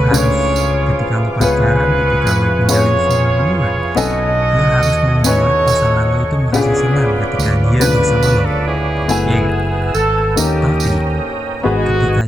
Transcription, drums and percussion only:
0.14 tambourine medium
0.56 tambourine medium
1.41 tambourine medium
2.27 tambourine medium
2.69 tambourine medium
3.11 tambourine medium
3.97 tambourine medium
4.83 tambourine soft
5.24 tambourine medium
5.67 tambourine medium
6.54 tambourine medium
7.39 tambourine medium
7.81 tambourine medium
8.22 tambourine medium
9.09 tambourine medium
9.95 tambourine soft
10.37 tambourine medium
10.80 tambourine medium

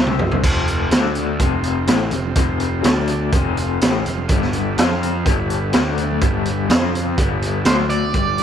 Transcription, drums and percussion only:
0.07 high tom medium
0.07 high conga medium
0.19 mid tom medium
0.19 low conga medium
0.32 floor tom medium
0.32 high conga medium
0.44 kick loud
0.44 closed hi-hat medium
0.44 crash loud
0.68 closed hi-hat medium
0.91 snare loud
0.91 closed hi-hat medium
1.05 high conga medium
1.15 closed hi-hat medium
1.15 low conga medium
1.39 kick medium
1.39 closed hi-hat loud
1.63 closed hi-hat medium
1.87 snare loud
1.87 closed hi-hat loud
2.11 closed hi-hat medium
2.11 low conga medium
2.26 high conga medium
2.35 kick loud
2.35 closed hi-hat loud
2.60 closed hi-hat medium
2.84 snare loud
2.84 closed hi-hat loud
2.98 high conga medium
3.07 closed hi-hat medium
3.07 low conga medium
3.32 kick loud
3.32 closed hi-hat medium
3.57 closed hi-hat medium
3.81 snare loud
3.81 closed hi-hat loud
4.06 closed hi-hat medium
4.06 low conga medium
4.18 high conga medium
4.29 kick loud
4.29 closed hi-hat medium
4.42 snare soft
4.53 closed hi-hat medium
4.78 snare loud
4.78 closed hi-hat medium
4.90 high conga medium
5.02 closed hi-hat medium
5.02 low conga medium
5.26 kick loud
5.26 closed hi-hat medium
5.50 closed hi-hat medium
5.73 snare loud
5.73 closed hi-hat medium
5.98 closed hi-hat medium
5.98 low conga medium
6.11 high conga medium
6.21 kick loud
6.21 closed hi-hat medium
6.45 closed hi-hat medium
6.70 snare loud
6.70 closed hi-hat loud
6.82 high conga medium
6.94 closed hi-hat medium
6.94 low conga medium
7.06 low conga medium
7.18 kick medium
7.18 closed hi-hat medium
7.42 closed hi-hat medium
7.65 snare loud
7.65 closed hi-hat loud
7.65 high conga medium
7.78 high conga medium
7.90 closed hi-hat medium
7.90 low conga medium
8.03 low conga medium
8.14 kick loud
8.14 closed hi-hat medium
8.38 closed hi-hat medium

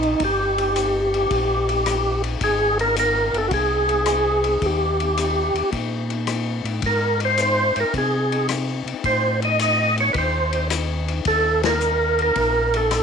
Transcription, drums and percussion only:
0.03 ride soft
0.20 kick soft
0.20 ride medium
0.58 ride soft
0.76 hi-hat pedal medium
0.76 ride medium
1.14 ride soft
1.31 kick soft
1.31 ride medium
1.69 ride soft
1.86 cross-stick medium
1.86 hi-hat pedal medium
1.86 ride medium
2.24 ride soft
2.41 kick soft
2.41 ride medium
2.79 ride soft
2.96 hi-hat pedal medium
2.96 ride medium
3.34 ride soft
3.51 kick soft
3.51 ride medium
3.89 ride soft
4.06 cross-stick medium
4.06 hi-hat pedal medium
4.06 ride medium
4.44 ride soft
4.62 kick soft
4.62 ride medium
5.00 ride soft
5.17 hi-hat pedal medium
5.17 ride medium
5.55 ride soft
5.72 kick soft
5.72 ride medium
6.10 ride soft
6.27 cross-stick medium
6.27 hi-hat pedal soft
6.27 ride medium
6.65 ride soft
6.82 kick soft
6.82 ride medium
7.20 ride soft
7.38 hi-hat pedal medium
7.38 ride medium
7.76 ride soft
7.94 kick soft
7.94 ride medium
8.32 ride soft
8.49 cross-stick medium
8.49 hi-hat pedal medium
8.49 ride medium
8.87 ride soft
9.04 kick soft
9.04 ride medium
9.42 ride soft
9.59 hi-hat pedal soft
9.59 ride medium
9.97 ride soft
10.14 kick soft
10.14 ride medium
10.53 ride soft
10.70 cross-stick medium
10.70 hi-hat pedal medium
10.70 ride medium
11.08 ride soft
11.25 kick soft
11.25 ride medium
11.63 snare medium
11.63 ride medium
11.80 hi-hat pedal medium
12.19 ride soft
12.35 kick soft
12.35 ride medium
12.74 ride soft
12.91 cross-stick medium
12.91 hi-hat pedal soft
12.91 ride medium

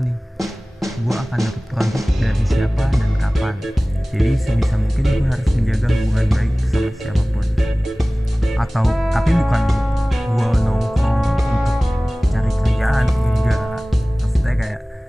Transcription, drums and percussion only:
0.40 snare medium
0.82 snare medium
1.10 snare medium
1.38 snare medium
1.80 snare loud
1.95 snare medium
2.08 kick loud
2.08 crash medium
2.35 closed hi-hat medium
2.50 kick loud
2.50 closed hi-hat medium
2.50 high bongo medium
2.78 closed hi-hat soft
2.93 kick loud
2.93 cross-stick loud
2.93 closed hi-hat medium
3.20 closed hi-hat medium
3.35 kick medium
3.35 closed hi-hat medium
3.62 closed hi-hat soft
3.77 kick loud
3.77 closed hi-hat loud
4.04 closed hi-hat soft
4.20 kick medium
4.20 open hi-hat soft
4.47 closed hi-hat medium
4.62 kick loud
4.62 cross-stick loud
4.62 closed hi-hat medium
4.90 closed hi-hat medium
5.05 kick medium
5.05 closed hi-hat medium
5.31 closed hi-hat medium
5.47 kick loud
5.47 closed hi-hat medium
5.73 closed hi-hat medium
5.88 kick medium
5.88 open hi-hat medium
6.16 closed hi-hat soft
6.31 kick loud
6.31 cross-stick loud
6.31 closed hi-hat medium
6.58 closed hi-hat soft
6.73 kick medium
6.73 closed hi-hat medium
7.00 closed hi-hat soft
7.15 kick loud
7.15 closed hi-hat loud
7.42 closed hi-hat soft
7.58 kick medium
7.58 closed hi-hat medium
7.85 closed hi-hat medium
8.00 kick loud
8.00 cross-stick loud
8.00 closed hi-hat medium
8.27 closed hi-hat medium
8.43 kick medium
8.43 closed hi-hat medium
8.69 closed hi-hat medium
8.84 kick loud
8.84 closed hi-hat medium
9.11 closed hi-hat medium
9.26 kick medium
9.26 closed hi-hat medium
9.54 closed hi-hat soft
9.69 kick loud
9.69 cross-stick loud
9.69 closed hi-hat medium
9.96 closed hi-hat medium
10.11 kick medium
10.11 closed hi-hat medium
10.38 closed hi-hat soft
10.54 kick loud
10.54 closed hi-hat loud
10.81 closed hi-hat medium
10.96 kick medium
10.96 closed hi-hat medium
11.23 closed hi-hat medium
11.38 kick loud
11.38 cross-stick loud
11.38 closed hi-hat medium
11.66 closed hi-hat medium
11.81 kick medium
11.81 closed hi-hat medium
12.08 closed hi-hat soft
12.23 kick loud
12.23 closed hi-hat medium
12.50 closed hi-hat medium
12.65 kick loud
12.65 closed hi-hat medium
12.93 closed hi-hat soft
13.08 kick loud
13.08 cross-stick loud
13.08 closed hi-hat medium
13.36 closed hi-hat soft
13.51 kick medium
13.51 cross-stick medium
13.51 closed hi-hat medium
13.77 closed hi-hat soft
13.93 kick loud
13.93 closed hi-hat medium
14.19 closed hi-hat soft
14.35 kick loud
14.35 closed hi-hat medium
14.62 closed hi-hat soft

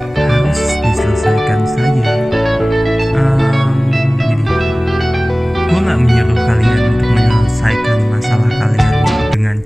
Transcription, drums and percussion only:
8.80 kick medium
8.80 maracas medium
9.06 snare medium
9.06 high conga medium
9.06 low agogo medium
9.06 maracas loud
9.20 low conga medium

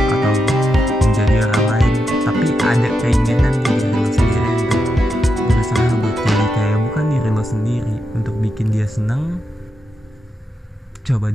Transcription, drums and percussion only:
0.09 shaker soft
0.34 shaker soft
0.48 cross-stick medium
0.48 shaker medium
0.62 shaker soft
0.74 kick medium
0.87 shaker soft
1.01 kick medium
1.01 shaker medium
1.14 shaker soft
1.27 kick medium
1.41 shaker soft
1.54 cross-stick loud
1.54 shaker medium
1.68 shaker soft
1.81 kick medium
1.94 shaker soft
2.07 shaker medium
2.21 shaker soft
2.46 shaker soft
2.59 cross-stick medium
2.59 shaker medium
2.74 shaker soft
2.99 shaker soft
3.13 kick medium
3.13 shaker medium
3.25 shaker soft
3.39 kick medium
3.53 shaker soft
3.65 cross-stick medium
3.65 shaker medium
3.79 shaker soft
4.05 shaker soft
4.18 kick loud
4.18 shaker medium
4.32 shaker soft
4.58 shaker soft
4.71 cross-stick medium
4.71 shaker medium
4.85 shaker soft
4.97 kick medium
5.10 cross-stick soft
5.10 shaker soft
5.24 kick medium
5.24 shaker medium
5.37 shaker soft
5.50 kick medium
5.50 shaker soft
5.63 shaker soft
5.75 cross-stick medium
5.75 shaker medium
5.89 shaker soft
6.16 shaker soft
6.28 snare medium
6.28 clap medium

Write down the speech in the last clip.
atau menjadi orang lain. Tapi ada keinginan di diri lo sendiri untuk berusaha buat jadi kayak bukan diri lo sendiri untuk bikin dia seneng coba